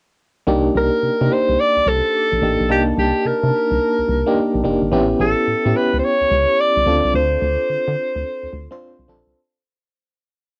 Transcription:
0.47 C2 A#3 D4 D#4 G4
0.75 C2 A#3 D4 D#4 G4 A#4
1.03 C3
1.21 C3 A#3 D4 D#4 G4
1.31 A#3 D4 D#4 G4 C5
1.49 C2
1.60 D5
1.77 C2
1.86 C2 A4
2.32 A#1
2.42 A1 A#3 D4 D#4 G4
2.60 A#1
2.69 C2 A#3 D4 D#4 G4 A5
2.97 C2 G4
3.25 C3 A#4
3.43 C3
3.71 C2
3.99 C2
4.08 C2
4.26 A#3 D4 D#4 G4
4.54 A#1
4.64 F1 A#3 D4 D#4 G4
4.82 G1
4.92 A1 B3 C#4 E4 G4
5.19 A1 B3 C#4 E4 G4 A4
5.47 A2
5.65 A2 B3 C#4 E4 G4
5.75 B3 C#4 E4 G4 B4
5.93 C#2
5.99 C5
6.04 C#5
6.21 C#2
6.31 C#2
6.60 D5
6.77 C2
6.86 D2 C4 D4 F4 A4
7.05 C2
7.14 D2 C5
7.42 D2
7.70 D3
7.88 D3
8.16 D2
8.43 D2
8.53 D2
8.71 C4 D4 F4 C5
8.99 C2
9.08 A#1 C4 D4 F4 A4
9.27 C2

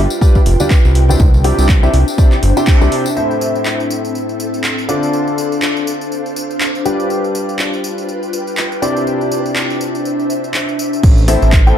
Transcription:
Already playing: F4 B4 G5
0.10 tambourine
0.21 G3 D4 F4 G4 B4 D5, kick, tambourine
0.35 kick, tambourine
0.46 F1, open hi-hat
0.60 G3 D4 F4 G4 B4 D5, tambourine, high conga
0.70 kick, clap, tambourine
0.85 C2, tambourine
0.95 D4, open hi-hat
1.09 C3 D4 E4 G4 C5 D5, tambourine, high conga
1.20 C2 C5, kick, tambourine, high conga
1.34 tambourine, high conga
1.44 C3 D4 E4 G4 C5 D5, open hi-hat
1.58 C2, tambourine
1.69 kick, clap, tambourine
1.83 C3 D4 E4 G4 C5 E5, tambourine
1.94 C2 E5, open hi-hat
2.08 tambourine
2.18 C3 D4 E4 G4 C5 D5, kick, tambourine
2.32 clap, tambourine
2.43 G1, open hi-hat
2.57 C3 D4 E4 G4 C5 G5, tambourine
2.66 kick, clap, tambourine
2.81 C2 C3 D4 E4 G4 C5 D5, tambourine
2.92 open hi-hat
3.06 tambourine
3.17 A2 C4 E4 A4 C5 E5, tambourine
3.31 tambourine
3.40 A4, tambourine
3.55 tambourine
3.65 clap, tambourine
3.80 tambourine
3.91 tambourine
4.05 tambourine
4.15 tambourine
4.29 tambourine
4.40 tambourine
4.54 tambourine
4.64 clap, tambourine
4.78 tambourine
4.89 D3 D4 F4 A4 C5 D5, tambourine
5.03 tambourine
5.13 tambourine
5.28 tambourine
5.34 C5
5.38 tambourine
5.52 tambourine
5.62 F5, clap, tambourine
5.77 tambourine
5.87 tambourine
6.01 tambourine
6.12 tambourine
6.26 tambourine
6.36 tambourine
6.51 tambourine
6.61 clap, tambourine
6.75 tambourine
6.85 G3 D4 F4 G4 B4 D5, tambourine
7.00 tambourine
7.10 tambourine
7.23 B4, tambourine
7.35 tambourine
7.49 tambourine
7.57 G5, clap, tambourine
7.73 tambourine
7.84 tambourine
7.98 tambourine
8.09 tambourine
8.23 tambourine
8.33 tambourine
8.47 tambourine
8.57 clap, tambourine
8.72 tambourine
8.82 C3 D4 E4 G4 C5 D5, tambourine
8.96 tambourine
9.07 tambourine
9.12 E5
9.21 C5, tambourine
9.32 tambourine
9.46 tambourine
9.56 clap, tambourine
9.70 tambourine
9.81 tambourine
9.95 tambourine
10.05 tambourine
10.19 tambourine
10.30 tambourine
10.44 tambourine
10.54 clap, tambourine
10.69 tambourine
10.79 tambourine
10.93 tambourine
11.03 A1 C4, kick, tambourine, crash
11.18 tambourine
11.28 A2 C4 E4 A4 C5 E5, cross-stick, open hi-hat, tambourine
11.42 A1, tambourine
11.52 kick, clap, tambourine
11.60 A4
11.67 A2 C4 E4 A4 C5 G5, tambourine

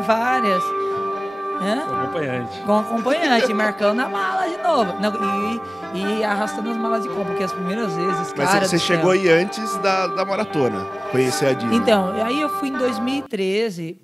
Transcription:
Already playing: G2 D3 G3
0.10 G4, tabla ke
0.30 D3 G4, tabla na
0.50 G3, tabla ke
0.70 G4, tabla te
0.81 tabla te
0.91 G3 A3, tabla ke
1.01 tabla te
1.11 G3, tabla na
1.33 G4, tabla na
1.52 D4, tabla na
1.56 G3
1.73 G4, tabla na
1.93 C4, tabla na, tabla ge
2.13 tabla ge
2.18 G2
2.33 tabla na, tabla ge
2.55 G4, tabla ge
2.75 A3, tabla na
2.80 D3
2.96 tabla na
3.16 G3, tabla na
3.36 G4, tabla ke
3.43 G3
3.58 tabla na
3.78 G3, tabla ke
3.98 tabla na
4.03 G3
4.14 C4
4.19 A3, tabla ke
4.40 G3, tabla na
4.60 tabla na
4.66 G2
4.81 D4, tabla na
5.00 G4, tabla na
5.21 C4, tabla na, tabla ge
5.26 D3
5.42 tabla ge
5.62 tabla na, tabla ge
5.82 E4, tabla te
5.88 G3, tabla ge
6.02 D4, tabla na
6.22 C4, tabla na
6.43 D4, tabla na
6.49 G3
6.63 G4, tabla ke
6.83 tabla te
6.94 tabla te
7.04 G3, tabla ke
7.11 G2, tabla te
7.25 G4, tabla na
7.45 A3 G4, tabla ke
7.65 G3 G4, tabla na
7.71 D3
7.85 G4, tabla na
8.06 D4 G4, tabla na
8.26 G4, tabla na
8.33 G3
8.46 D3 C4, tabla na, tabla ge
8.67 G4, tabla ge
8.87 G4, tabla na, tabla ge
9.07 G3, tabla ge
9.28 A3, tabla na
9.48 G4, tabla na
9.69 G3, tabla na
9.90 G4, tabla ke
10.09 G4, tabla te
10.19 tabla te
10.30 G2 G3, tabla ke
10.41 tabla te
10.50 G4, tabla na
10.71 A3, tabla ke
10.91 D3 G3, tabla na
10.98 A3
11.05 G3
11.11 tabla na
11.25 E4
11.31 D4, tabla na
11.52 G3 G4, tabla na
11.65 D4
11.71 C4, tabla na, tabla ge
11.91 G4, tabla ge
12.11 G3 G4, tabla na, tabla ge
12.32 G4, tabla te
12.42 tabla ge
12.53 G4, tabla na
12.72 G2 D4, tabla na
12.83 C4
12.91 tabla te
13.02 tabla te
13.12 tabla ke
13.22 tabla te

